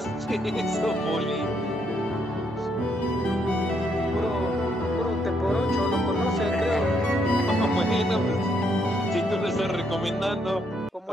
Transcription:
X:1
M:6/8
L:1/8
Q:3/8=88
K:D
V:1 name="Violin"
A a f e d2 | A4- A z | B b g f e2 | B4- B z |
B b g f e2 | c c' b a f2 | B b g f e2 | d3 z3 |]
V:2 name="Viola"
F3 A3 | G3 F F A | G6 | F3 E3 |
A3 G3 | B3 A3 | G6 | F3 D d B |]
V:3 name="Grand piano"
D,, A,, [DF] [DF] A, [DF] | C,, G, [EA] D,, F, [FA] | E,, B,, [EG] [EG] B, [EG] | ^D,, B, [FA] E,, B, [EG] |
F,, B, [^DA] E,, B, [=DG] | ^G,, B, [C^E] F,, A, [CF] | G,, G, [B,D] A,, G, [A,C] | D,, A,, [A,D] [A,D] F, [A,D] |]
V:4 name="Cello" clef=bass
A,, A, F, E, D,2 | A,,4- A,, z | B,, B, G, F, E,2 | B,,4- B,, z |
B,, B, G, F, E,2 | C, C B, A, F,2 | B,, B, G, F, E,2 | D,3 z3 |]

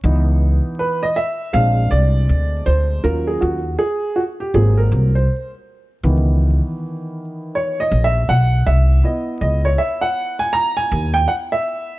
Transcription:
X:1
M:4/4
L:1/16
Q:"Swing 16ths" 1/4=80
K:C#dor
V:1 name="Upright piano"
z4 B d e2 ^e2 =d4 ^B2 | A G F2 G2 F =G ^G A2 ^B2 z3 | z8 (3c2 d2 e2 f2 e2 | z2 d c e f2 g a g2 =g f e3 |]
V:2 name="Upright piano"
[E,B,D]6 z2 [G,^B,=D]8 | [F,C^E]2 z6 [F,A,^B,]2 z6 | [D,E,B,]16 | [B,Ed]16 |]
V:3 name="Upright bass" clef=bass
C,,3 z4 z A,,,2 ^B,,,2 =D,,2 D,,2 | D,,2 D,,2 z4 G,,,2 ^B,,,2 z4 | C,,3 z6 z A,,,2 B,,,2 ^B,,,2 | z2 C,,2 z6 D,,2 z4 |]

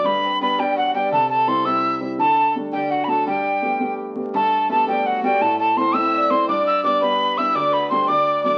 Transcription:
X:1
M:6/8
L:1/16
Q:3/8=112
K:G
V:1 name="Tin whistle"
b4 b2 g2 f2 g2 | a2 a2 c'2 e'4- e'/2 z3/2 | a4 z2 g2 f3/2 b/2 a2 | g8 z4 |
a4 a2 g2 f2 g2 | a2 a2 c'2 e'4 c'2 | d'2 e'2 d'2 b4 e'2 | d'2 b2 c'2 d'4 d'2 |]
V:2 name="Fiddle"
B4 B2 G2 F2 G2 | A2 A4 e4- e/2 z3/2 | A4 z2 G2 F2 A2 | G8 z4 |
A4 A2 G2 F4 | A2 A2 c2 e4 c2 | d4 d2 B4 e2 | d3/2 A/2 B2 c2 d4 d2 |]
V:3 name="Bouzouki"
B,2 C2 B,2 G,2 F,2 G,2 | A,2 A,2 C2 E4- E/2 z3/2 | A,3/2 B,/2 A,2 z2 G,2 F,4 | G,8 z4 |
A,4 A,2 G,2 F,2 G,2 | A,2 A,2 C2 E2 D2 C2 | D2 E2 D2 B,4 E2 | D2 B,2 C2 D4 D2 |]
V:4 name="Upright piano"
G,,4 [G,B,D]2 [G,B,D]4 [G,B,D]2 | C,4 [G,CE]2 [G,CE]4 [G,CE]2 | D,4 [G,A,D]2 D,4 [A,DF]2 | G,,4 [A,B,G]2 [A,B,G]4 [A,B,G]2 |
G,,4 [A,B,G]2 [A,B,G]4 [A,B,G]2 | A,,4 [A,CE]2 [A,CE]4 [A,CE]2 | G,,4 [G,B,D]2 [G,B,D]4 [G,B,D]2 | D,,4 [G,A,D]2 D,,4 [F,A,D]2 |]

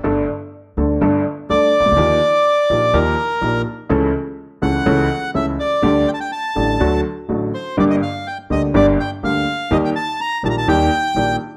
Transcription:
X:1
M:4/4
L:1/16
Q:1/4=124
K:Gm
V:1 name="Bandoneon"
z12 d4- | d8 B6 z2 | z6 ^f6 =e2 d2- | d2 g/2 a/2 g a6 z4 c2 |
d e f2 g2 e2 d2 g2 f4 | e g a2 b2 a/2 b/2 a g6 z2 |]
V:2 name="Upright piano" clef=bass
[G,,,G,,G,A,DA]2 z4 [D,,D,G,A,DA]2 [G,,,G,,G,A,DA]2 z2 [D,,D,G,A,DA]2 z/2 C,,/2 ^C,,/2 D,,/2 | [E,,E,F,B,EG]2 z4 [B,,,B,,F,B,EG]2 [E,,E,F,B,EG]2 z2 [B,,,B,,F,B,EG]2 z2 | [^C,,^C,=E,A,^CA]2 z4 [C,,C,E,A,CA]2 [C,,C,E,A,CA]2 z2 [C,,C,E,A,CA]2 z2 | [D,,D,G,A,G]2 z4 [A,,,A,,D,G,A,G]2 [D,,D,^F,A,^F]2 z2 [A,,,A,,D,F,A,F]2 z2 |
[G,,,G,,D,G,B,G]2 z4 [D,,D,G,B,G]2 [G,,,G,,D,G,B,G]2 z2 [D,,D,G,B,G]2 z2 | [E,,E,G,B,G]2 z4 [B,,,B,,E,G,B,G]2 [E,,E,G,B,G]2 z2 [B,,,B,,E,G,B,G]2 z2 |]
V:3 name="Upright bass" clef=bass
G,,,3/2 z4 z/2 D,,3/2 z/2 G,,,3/2 z2 z/2 D,,3/2 z C,,/2 ^C,,/2 D,,/2 | E,,3/2 z4 z/2 B,,,3/2 z/2 E,,3/2 z2 z/2 B,,,3/2 z2 z/2 | ^C,,3/2 z4 z/2 C,,3/2 z/2 C,,3/2 z2 z/2 C,,3/2 z2 z/2 | D,,3/2 z4 z/2 A,,,3/2 z/2 D,,3/2 z2 z/2 A,,,3/2 z2 z/2 |
G,,,3/2 z4 z/2 D,,3/2 z/2 G,,,3/2 z2 z/2 D,,3/2 z2 z/2 | E,,3/2 z4 z/2 B,,,3/2 z/2 E,,3/2 z2 z/2 B,,,3/2 z2 z/2 |]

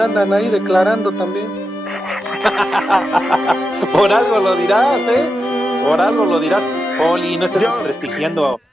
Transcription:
X:1
M:4/4
L:1/16
Q:1/4=113
K:Cm
V:1 name="Violin"
d12 z4 | g4 e3 f g3 f g2 a2 | g4 f2 f2 g4 d4 | g2 f2 e3 f g2 e2 f2 d2 |]
V:2 name="Violin"
d =B d B d4 B3 c d3 c | e2 d8- d2 c4 | d8 d8 | e8 d4 d4 |]
V:3 name="Cello"
D12 z4 | G4 E3 F G3 F G2 A2 | G4 F2 F2 G4 D4 | G2 F2 E3 F G2 E2 F2 D2 |]
V:4 name="Viola"
G,12- G,2 z2 | C16 | =B,16 | C8 F,4 G,4 |]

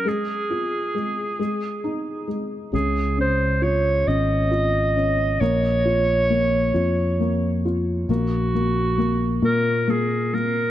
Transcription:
X:1
M:6/8
L:1/8
Q:3/8=45
K:Db
V:1 name="Clarinet"
A4- A z | A c d e3 | d4- d z | G3 B A B |]
V:2 name="Felt piano"
A, F A, A, E A, | D, D F D F D | B, F B, F B, F | B, B, B, B, B, B, |]
V:3 name="Fretless electric bass" clef=bass
z6 | D,,3 A,,,3 | B,,,3 F,,3 | B,,,3 B,,3 |]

